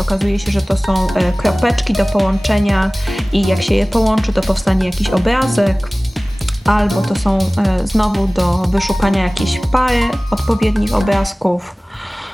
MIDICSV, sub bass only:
0, 0, Header, 1, 2, 480
1, 0, Start_track
1, 0, Key_signature, -6, "minor"
1, 0, Tempo, 495868
1, 1645, Time_signature, 4, 2, 24, 8
1, 10907, End_track
2, 0, Start_track
2, 0, Title_t, "Sub bass"
2, 0, Program_c, 0, 38
2, 0, Note_on_c, 0, 27, 102
2, 126, Note_off_c, 0, 27, 0
2, 444, Note_on_c, 0, 37, 106
2, 606, Note_off_c, 0, 37, 0
2, 813, Note_on_c, 0, 27, 82
2, 886, Note_off_c, 0, 27, 0
2, 924, Note_on_c, 0, 27, 102
2, 1086, Note_off_c, 0, 27, 0
2, 1404, Note_on_c, 0, 39, 102
2, 1567, Note_off_c, 0, 39, 0
2, 1884, Note_on_c, 0, 30, 100
2, 2047, Note_off_c, 0, 30, 0
2, 2364, Note_on_c, 0, 37, 104
2, 2527, Note_off_c, 0, 37, 0
2, 2732, Note_on_c, 0, 30, 88
2, 2805, Note_off_c, 0, 30, 0
2, 2844, Note_on_c, 0, 30, 101
2, 3007, Note_off_c, 0, 30, 0
2, 3324, Note_on_c, 0, 41, 99
2, 3487, Note_off_c, 0, 41, 0
2, 3804, Note_on_c, 0, 29, 100
2, 3967, Note_off_c, 0, 29, 0
2, 4284, Note_on_c, 0, 27, 108
2, 4447, Note_off_c, 0, 27, 0
2, 4652, Note_on_c, 0, 29, 87
2, 4725, Note_off_c, 0, 29, 0
2, 4764, Note_on_c, 0, 29, 100
2, 4926, Note_off_c, 0, 29, 0
2, 5244, Note_on_c, 0, 46, 93
2, 5406, Note_off_c, 0, 46, 0
2, 5724, Note_on_c, 0, 34, 97
2, 5887, Note_off_c, 0, 34, 0
2, 6204, Note_on_c, 0, 32, 110
2, 6367, Note_off_c, 0, 32, 0
2, 6573, Note_on_c, 0, 34, 85
2, 6645, Note_off_c, 0, 34, 0
2, 6684, Note_on_c, 0, 46, 88
2, 6847, Note_off_c, 0, 46, 0
2, 7163, Note_on_c, 0, 41, 96
2, 7326, Note_off_c, 0, 41, 0
2, 7644, Note_on_c, 0, 27, 102
2, 7807, Note_off_c, 0, 27, 0
2, 8124, Note_on_c, 0, 37, 107
2, 8286, Note_off_c, 0, 37, 0
2, 8492, Note_on_c, 0, 27, 84
2, 8565, Note_off_c, 0, 27, 0
2, 8603, Note_on_c, 0, 27, 101
2, 8766, Note_off_c, 0, 27, 0
2, 9084, Note_on_c, 0, 39, 95
2, 9247, Note_off_c, 0, 39, 0
2, 9564, Note_on_c, 0, 30, 101
2, 9726, Note_off_c, 0, 30, 0
2, 10044, Note_on_c, 0, 37, 107
2, 10207, Note_off_c, 0, 37, 0
2, 10412, Note_on_c, 0, 30, 85
2, 10485, Note_off_c, 0, 30, 0
2, 10524, Note_on_c, 0, 30, 97
2, 10687, Note_off_c, 0, 30, 0
2, 10907, End_track
0, 0, End_of_file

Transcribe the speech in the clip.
okazuje się, że to są e, kropeczki do połączenia i jak się je połączy, to powstanie jakiś obrazek, albo to są e, znowu do wyszukania jakiejś pary odpowiednich obrazków.